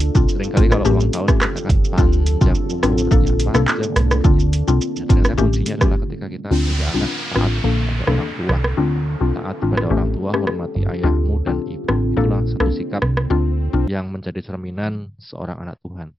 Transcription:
Already playing: D3 C4 F4 A4
0.00 closed hi-hat, shaker
0.15 C2 C4 D4 F4, kick, shaker
0.28 shaker
0.43 shaker
0.56 A1 C4 D4 F4, kick, closed hi-hat, shaker
0.71 cross-stick, shaker
0.85 A1 A3 C#4 G4 A4, shaker
1.00 shaker
1.13 closed hi-hat, shaker
1.28 A3 C#4 G4, kick, cross-stick, shaker
1.42 cross-stick, clap, shaker
1.57 shaker
1.70 G1, kick, closed hi-hat, shaker
1.85 shaker
1.98 D2 D3 C4 D4 F4, kick, shaker
2.13 shaker
2.27 closed hi-hat, shaker
2.41 C2 C4 D4 F4, kick, shaker
2.55 shaker
2.70 shaker
2.83 A1 C4 D4 F4, cross-stick, closed hi-hat, shaker
2.98 shaker
3.11 A#1 A#3 D4 A4, kick, shaker
3.27 shaker
3.40 closed hi-hat, shaker
3.54 C2 A#3 D4 A4, cross-stick, shaker
3.68 clap, shaker
3.83 shaker
3.96 C2, cross-stick, closed hi-hat, shaker
4.11 cross-stick, shaker
4.24 D2 D3 A3 C4 D4 F4, kick, shaker
4.40 shaker
4.53 closed hi-hat, shaker
4.68 C2 C4 D4 F4, shaker
4.81 shaker
4.96 shaker
5.09 A1 C4 D4 F4, kick, closed hi-hat, shaker
5.24 cross-stick, shaker
5.38 A1 G3 A3 C#4 G4, shaker
5.53 shaker
5.66 closed hi-hat, shaker
5.81 A3 C#4 G4, kick, cross-stick, shaker
6.51 D2 D3 C4 D4 F4 A4, downlifter
6.94 C2 C4 D4 F4
7.36 A1 C4 D4 F4, cross-stick
7.64 A#1 A#3 D4 A4
8.07 C2 A#3 D4 A4, cross-stick
8.49 C2, cross-stick
8.64 cross-stick
8.77 D2 D3 C4 D4 F4
9.20 C2 C4 D4 F4
9.62 A1 C4 D4 F4
9.77 cross-stick
9.90 A1 A3 C#4 G4
10.34 A3 C#4 G4, cross-stick
10.47 cross-stick
10.75 G1
11.03 D2 D3 C4 D4 F4, swell
11.47 C2 C4 D4 F4
11.88 A1 C4 D4 F4, cross-stick
12.17 A#1 A#3 D4 A4
12.60 C2 A#3 D4 A4, cross-stick
13.02 C2, cross-stick
13.17 cross-stick
13.30 D2 D3 C4 D4 F4
13.73 C2 C4 D4 F4

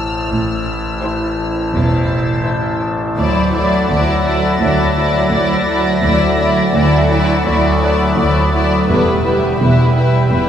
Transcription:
Already playing: A1 E4 C5 A5 E6 F6
0.30 A1 A2 E4 C5 A5
1.03 E3 E4 C5
1.74 E1 E2
2.46 E3 E4 C5
3.17 D2 F#3 E4 A4 D5 E5 F#5 A6
3.54 F#3 E4 D5
3.88 D2 F#3 E4 D5 A#6
4.24 F#3 E4 D5
4.59 D2 F#3 E4 D5
4.96 F#3 E4 D5
5.31 D2 F#3 E4 D5
5.68 F#3 E4 D5
6.01 D2 F#3 E4 A4 D5 E5 F#5
6.37 F#3 E4 D5
6.74 D2 F#3 E4 D5
7.10 F#3 E4 D5
7.36 A6
7.45 D2 F#3 E4 D5
7.81 F#3 E4 D5
8.17 D2 F#3 E4 D5
8.52 F#3 E4 D5
8.87 E1 E2 G3 E4 B4 E5 G5 B5
9.24 G3 E4 B4
9.58 E1 E2 G3 E4 B4
9.94 G3 E4 B4
10.31 E1 E2 G3 E4 B4

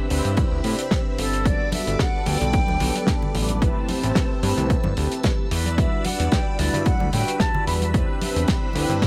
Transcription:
Already playing: C4 B5 E6
0.09 D2 C4 D4 E4 G4 B4, open hi-hat
0.25 G2, closed hi-hat
0.37 kick, closed hi-hat
0.52 D2
0.63 A2 C4 D4 E4 G4 B4, open hi-hat
0.79 closed hi-hat
0.91 kick, snare, closed hi-hat
1.18 G1 A4, open hi-hat
1.33 closed hi-hat
1.45 G3 D4 F#4 A4 B4 D5 D6, kick, closed hi-hat
1.72 E5, open hi-hat, high conga
1.87 G1, closed hi-hat
1.99 F#5, kick, snare, closed hi-hat
2.26 D2 F#3 G3 B3 D4 A4 G5, open hi-hat, high conga
2.41 B1, closed hi-hat, low conga
2.53 kick, closed hi-hat
2.68 D1, high conga
2.79 B1 F#3 G3 B3 D4 A4, open hi-hat, low conga
2.96 closed hi-hat
3.07 kick, snare, closed hi-hat, high conga
3.22 low conga
3.34 A1, open hi-hat
3.49 closed hi-hat, high conga
3.61 A3 C4 E4 G4 B4 A5 E6, kick, closed hi-hat
3.89 open hi-hat, high conga
4.03 A1, closed hi-hat
4.15 kick, snare, closed hi-hat
4.42 G2 A3 C4 E4 G4 B4, open hi-hat, high conga
4.57 C2, closed hi-hat, low conga
4.70 kick, closed hi-hat
4.84 G1, high conga, low conga
4.96 D2 A3 C4 E4 G4 B4, open hi-hat
5.12 closed hi-hat
5.23 kick, snare, closed hi-hat, high conga
5.50 E2 B4 D5 B5 E6, open hi-hat
5.64 closed hi-hat, high conga
5.77 G3 D4 E4 F#4 B4 E5, kick, closed hi-hat
6.04 F#5, open hi-hat, high conga
6.20 E2, closed hi-hat
6.31 G5, kick, snare, closed hi-hat
6.58 D2 G3 D4 E4 F#4 B4 D5, open hi-hat, high conga
6.73 G2, closed hi-hat, low conga
6.85 F#5, kick, closed hi-hat
7.00 D2, high conga
7.12 A2 G3 D4 E4 F#4 B4 G5, open hi-hat, low conga
7.28 closed hi-hat
7.39 A5, kick, snare, closed hi-hat, high conga
7.55 low conga
7.66 E2 B5, open hi-hat
7.82 closed hi-hat, high conga
7.94 C4 D4 E4 G4 B4, kick, closed hi-hat
8.21 open hi-hat, high conga
8.36 E2, closed hi-hat
8.48 kick, snare, closed hi-hat
8.73 D2 C4 D4 E4 G4 B4, open hi-hat, high conga
8.89 G2, closed hi-hat, low conga
9.02 kick, snare, closed hi-hat

